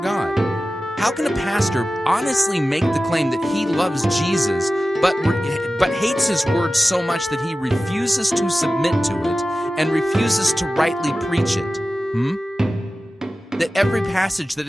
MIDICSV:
0, 0, Header, 1, 4, 480
1, 0, Start_track
1, 0, Tempo, 611621
1, 1245, Time_signature, 4, 2, 24, 8
1, 11508, End_track
2, 0, Start_track
2, 0, Title_t, "Clarinet"
2, 0, Program_c, 0, 71
2, 55, Note_on_c, 0, 67, 75
2, 294, Note_on_c, 0, 69, 78
2, 305, Note_off_c, 0, 67, 0
2, 635, Note_off_c, 0, 69, 0
2, 639, Note_on_c, 0, 69, 73
2, 776, Note_on_c, 0, 70, 66
2, 787, Note_off_c, 0, 69, 0
2, 834, Note_on_c, 0, 73, 60
2, 846, Note_off_c, 0, 70, 0
2, 885, Note_on_c, 0, 70, 65
2, 897, Note_off_c, 0, 73, 0
2, 942, Note_on_c, 0, 73, 57
2, 954, Note_off_c, 0, 70, 0
2, 993, Note_on_c, 0, 70, 80
2, 1005, Note_off_c, 0, 73, 0
2, 1218, Note_on_c, 0, 69, 80
2, 1230, Note_off_c, 0, 70, 0
2, 1711, Note_on_c, 0, 67, 82
2, 1722, Note_off_c, 0, 69, 0
2, 2178, Note_off_c, 0, 67, 0
2, 2183, Note_on_c, 0, 64, 71
2, 2441, Note_off_c, 0, 64, 0
2, 2668, Note_on_c, 0, 62, 70
2, 3144, Note_on_c, 0, 65, 77
2, 3156, Note_off_c, 0, 62, 0
2, 3397, Note_on_c, 0, 67, 91
2, 3409, Note_off_c, 0, 65, 0
2, 4103, Note_on_c, 0, 70, 91
2, 4115, Note_off_c, 0, 67, 0
2, 4589, Note_on_c, 0, 73, 77
2, 4601, Note_off_c, 0, 70, 0
2, 4791, Note_on_c, 0, 74, 67
2, 4803, Note_off_c, 0, 73, 0
2, 4868, Note_on_c, 0, 73, 73
2, 4880, Note_off_c, 0, 74, 0
2, 4940, Note_on_c, 0, 70, 74
2, 4952, Note_off_c, 0, 73, 0
2, 5024, Note_on_c, 0, 73, 74
2, 5036, Note_off_c, 0, 70, 0
2, 5083, Note_off_c, 0, 73, 0
2, 5088, Note_on_c, 0, 70, 83
2, 5420, Note_off_c, 0, 70, 0
2, 5452, Note_on_c, 0, 70, 78
2, 5577, Note_on_c, 0, 69, 86
2, 5588, Note_off_c, 0, 70, 0
2, 5838, Note_off_c, 0, 69, 0
2, 5998, Note_on_c, 0, 69, 56
2, 6049, Note_on_c, 0, 67, 78
2, 6061, Note_off_c, 0, 69, 0
2, 6521, Note_on_c, 0, 65, 72
2, 6532, Note_off_c, 0, 67, 0
2, 6569, Note_on_c, 0, 67, 63
2, 6581, Note_off_c, 0, 65, 0
2, 6626, Note_on_c, 0, 65, 78
2, 6637, Note_off_c, 0, 67, 0
2, 6988, Note_on_c, 0, 62, 82
2, 7000, Note_off_c, 0, 65, 0
2, 7165, Note_off_c, 0, 62, 0
2, 7170, Note_on_c, 0, 67, 58
2, 7244, Note_on_c, 0, 65, 94
2, 7256, Note_off_c, 0, 67, 0
2, 7557, Note_off_c, 0, 65, 0
2, 7562, Note_on_c, 0, 67, 47
2, 7612, Note_on_c, 0, 65, 76
2, 7624, Note_off_c, 0, 67, 0
2, 7728, Note_off_c, 0, 65, 0
2, 7744, Note_on_c, 0, 67, 82
2, 7962, Note_on_c, 0, 69, 83
2, 7974, Note_off_c, 0, 67, 0
2, 8219, Note_on_c, 0, 67, 80
2, 8231, Note_off_c, 0, 69, 0
2, 8459, Note_on_c, 0, 65, 80
2, 8471, Note_off_c, 0, 67, 0
2, 8765, Note_on_c, 0, 69, 57
2, 8777, Note_off_c, 0, 65, 0
2, 8817, Note_on_c, 0, 67, 83
2, 8829, Note_off_c, 0, 69, 0
2, 10371, Note_off_c, 0, 67, 0
2, 10852, Note_on_c, 0, 67, 89
2, 11071, Note_off_c, 0, 67, 0
2, 11508, End_track
3, 0, Start_track
3, 0, Title_t, "Qanun"
3, 0, Program_c, 1, 107
3, 0, Note_on_c, 1, 62, 82
3, 0, Note_on_c, 1, 65, 77
3, 42, Note_on_c, 1, 67, 88
3, 288, Note_on_c, 1, 69, 87
3, 510, Note_off_c, 1, 62, 0
3, 624, Note_off_c, 1, 65, 0
3, 773, Note_on_c, 1, 70, 80
3, 820, Note_off_c, 1, 69, 0
3, 961, Note_on_c, 1, 65, 57
3, 1003, Note_off_c, 1, 67, 0
3, 1006, Note_on_c, 1, 67, 76
3, 1243, Note_on_c, 1, 69, 94
3, 1290, Note_off_c, 1, 70, 0
3, 1735, Note_off_c, 1, 67, 0
3, 1738, Note_on_c, 1, 67, 88
3, 2019, Note_off_c, 1, 65, 0
3, 2161, Note_off_c, 1, 69, 0
3, 2216, Note_on_c, 1, 64, 81
3, 2443, Note_off_c, 1, 64, 0
3, 2447, Note_on_c, 1, 64, 72
3, 2686, Note_on_c, 1, 62, 80
3, 2723, Note_off_c, 1, 67, 0
3, 2869, Note_on_c, 1, 69, 61
3, 2930, Note_on_c, 1, 67, 82
3, 3172, Note_on_c, 1, 65, 88
3, 3220, Note_off_c, 1, 64, 0
3, 3341, Note_off_c, 1, 65, 0
3, 3344, Note_on_c, 1, 65, 62
3, 3395, Note_off_c, 1, 67, 0
3, 3398, Note_on_c, 1, 67, 82
3, 3787, Note_off_c, 1, 69, 0
3, 3857, Note_off_c, 1, 62, 0
3, 3884, Note_on_c, 1, 69, 86
3, 4054, Note_off_c, 1, 69, 0
3, 4057, Note_on_c, 1, 69, 59
3, 4108, Note_on_c, 1, 70, 89
3, 4156, Note_off_c, 1, 69, 0
3, 4384, Note_off_c, 1, 67, 0
3, 4401, Note_off_c, 1, 65, 0
3, 4540, Note_off_c, 1, 70, 0
3, 4543, Note_on_c, 1, 70, 73
3, 4596, Note_on_c, 1, 73, 90
3, 4778, Note_off_c, 1, 70, 0
3, 4782, Note_on_c, 1, 70, 63
3, 4832, Note_on_c, 1, 69, 87
3, 4879, Note_off_c, 1, 70, 0
3, 5071, Note_on_c, 1, 70, 96
3, 5119, Note_off_c, 1, 69, 0
3, 5399, Note_off_c, 1, 73, 0
3, 5571, Note_on_c, 1, 69, 88
3, 5618, Note_off_c, 1, 70, 0
3, 6049, Note_on_c, 1, 67, 82
3, 6489, Note_off_c, 1, 69, 0
3, 6525, Note_on_c, 1, 65, 86
3, 6758, Note_on_c, 1, 64, 79
3, 6805, Note_off_c, 1, 65, 0
3, 7008, Note_on_c, 1, 62, 84
3, 7034, Note_off_c, 1, 67, 0
3, 7254, Note_on_c, 1, 65, 93
3, 7301, Note_off_c, 1, 64, 0
3, 7728, Note_on_c, 1, 67, 87
3, 7979, Note_on_c, 1, 69, 88
3, 8179, Note_off_c, 1, 62, 0
3, 8218, Note_off_c, 1, 67, 0
3, 8221, Note_on_c, 1, 67, 80
3, 8312, Note_off_c, 1, 65, 0
3, 8452, Note_on_c, 1, 65, 82
3, 8805, Note_off_c, 1, 67, 0
3, 8808, Note_on_c, 1, 67, 69
3, 8897, Note_off_c, 1, 69, 0
3, 9509, Note_off_c, 1, 65, 0
3, 10335, Note_off_c, 1, 67, 0
3, 10841, Note_on_c, 1, 67, 73
3, 11066, Note_off_c, 1, 67, 0
3, 11508, End_track
4, 0, Start_track
4, 0, Title_t, "Frame drum"
4, 288, Note_on_c, 9, 64, 93
4, 367, Note_off_c, 9, 64, 0
4, 765, Note_on_c, 9, 64, 67
4, 843, Note_off_c, 9, 64, 0
4, 1010, Note_on_c, 9, 64, 70
4, 1089, Note_off_c, 9, 64, 0
4, 1248, Note_on_c, 9, 64, 76
4, 1326, Note_off_c, 9, 64, 0
4, 2208, Note_on_c, 9, 64, 88
4, 2287, Note_off_c, 9, 64, 0
4, 2688, Note_on_c, 9, 64, 65
4, 2766, Note_off_c, 9, 64, 0
4, 2929, Note_on_c, 9, 64, 63
4, 3008, Note_off_c, 9, 64, 0
4, 3169, Note_on_c, 9, 64, 81
4, 3248, Note_off_c, 9, 64, 0
4, 4121, Note_on_c, 9, 64, 95
4, 4200, Note_off_c, 9, 64, 0
4, 4607, Note_on_c, 9, 64, 62
4, 4685, Note_off_c, 9, 64, 0
4, 4845, Note_on_c, 9, 64, 70
4, 4924, Note_off_c, 9, 64, 0
4, 5082, Note_on_c, 9, 64, 84
4, 5161, Note_off_c, 9, 64, 0
4, 6047, Note_on_c, 9, 64, 94
4, 6126, Note_off_c, 9, 64, 0
4, 6531, Note_on_c, 9, 64, 66
4, 6610, Note_off_c, 9, 64, 0
4, 6770, Note_on_c, 9, 64, 67
4, 6848, Note_off_c, 9, 64, 0
4, 7002, Note_on_c, 9, 64, 79
4, 7081, Note_off_c, 9, 64, 0
4, 7963, Note_on_c, 9, 64, 104
4, 8041, Note_off_c, 9, 64, 0
4, 8444, Note_on_c, 9, 64, 65
4, 8523, Note_off_c, 9, 64, 0
4, 8692, Note_on_c, 9, 64, 68
4, 8770, Note_off_c, 9, 64, 0
4, 8926, Note_on_c, 9, 64, 98
4, 9004, Note_off_c, 9, 64, 0
4, 9883, Note_on_c, 9, 64, 101
4, 9961, Note_off_c, 9, 64, 0
4, 10368, Note_on_c, 9, 64, 66
4, 10447, Note_off_c, 9, 64, 0
4, 10610, Note_on_c, 9, 64, 77
4, 10688, Note_off_c, 9, 64, 0
4, 10853, Note_on_c, 9, 64, 73
4, 10931, Note_off_c, 9, 64, 0
4, 11508, End_track
0, 0, End_of_file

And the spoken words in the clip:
God. How can a pastor honestly make the claim that he loves Jesus but but hates his word so much that he refuses to submit to it and refuses to rightly preach it? Hmm? That every passage that